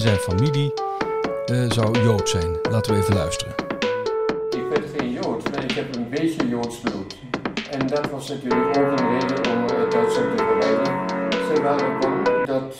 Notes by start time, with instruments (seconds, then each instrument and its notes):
0.07 grand piano B4, snare, closed hi-hat
0.15 closed hi-hat
0.23 closed hi-hat
0.31 grand piano A4, closed hi-hat
0.38 closed hi-hat
0.46 closed hi-hat
0.54 closed hi-hat
0.77 grand piano G4, closed hi-hat
1.01 808-style bass F#1, grand piano A4, kick, closed hi-hat
1.24 808-style bass F#1, grand piano C#5, kick, closed hi-hat
1.48 closed hi-hat
1.71 808-style bass F#1, kick, closed hi-hat
1.79 kick, closed hi-hat
1.87 closed hi-hat
1.95 grand piano B4, snare, closed hi-hat
2.18 grand piano A4, closed hi-hat
2.42 closed hi-hat
2.65 808-style bass F#1, grand piano B4, kick, closed hi-hat
2.88 808-style bass F#1, grand piano A4, closed hi-hat
3.12 808-style bass F#1, grand piano C#5, kick, open hi-hat
3.35 closed hi-hat
3.59 808-style bass F#1, kick, closed hi-hat
3.70 kick
3.82 808-style bass A2, grand piano B4, snare, closed hi-hat
4.06 grand piano A4, closed hi-hat
4.29 808-style bass F#1, kick, closed hi-hat
4.52 grand piano F#4, closed hi-hat
4.76 808-style bass B1, kick, closed hi-hat
4.99 808-style bass B1, kick, closed hi-hat
5.23 closed hi-hat
5.46 808-style bass B1, kick, closed hi-hat
5.54 kick, closed hi-hat
5.62 closed hi-hat
5.70 snare, closed hi-hat
5.94 closed hi-hat
6.17 closed hi-hat
6.40 808-style bass B1, kick, closed hi-hat
6.63 808-style bass G1, closed hi-hat
6.87 808-style bass G1, kick, open hi-hat
7.10 closed hi-hat
7.34 808-style bass G1, kick, closed hi-hat
7.45 kick
7.57 snare, closed hi-hat
7.65 closed hi-hat
7.73 closed hi-hat
7.81 808-style bass F#1, kick, closed hi-hat
7.88 closed hi-hat
7.96 closed hi-hat
8.04 808-style bass G1, kick, closed hi-hat
8.27 closed hi-hat
8.50 felt piano F#2, analog synth pad C#3 F#3 A3 F#4, grand piano A4, closed hi-hat
8.74 felt piano C#3, grand piano C#5, closed hi-hat
8.98 felt piano F#3, closed hi-hat
9.21 felt piano C#3, closed hi-hat
9.29 closed hi-hat
9.37 closed hi-hat
9.44 felt piano F#2, grand piano B4, snare, closed hi-hat
9.68 felt piano C#3, grand piano A4, closed hi-hat
9.92 felt piano A3, closed hi-hat
10.15 felt piano C#3, grand piano B4, closed hi-hat
10.38 felt piano F#2, analog synth pad E4, grand piano A4, closed hi-hat
10.62 felt piano C#3, grand piano C#5, open hi-hat
10.85 felt piano F#3, closed hi-hat
11.09 felt piano C#3, closed hi-hat
11.32 felt piano F#2, grand piano B4, snare, closed hi-hat
11.55 felt piano C#3, grand piano A4, closed hi-hat
11.79 felt piano A3, closed hi-hat
12.02 felt piano C#3, grand piano F#4, closed hi-hat
12.26 felt piano B2, analog synth pad D3 B3 F#4, grand piano B4, closed hi-hat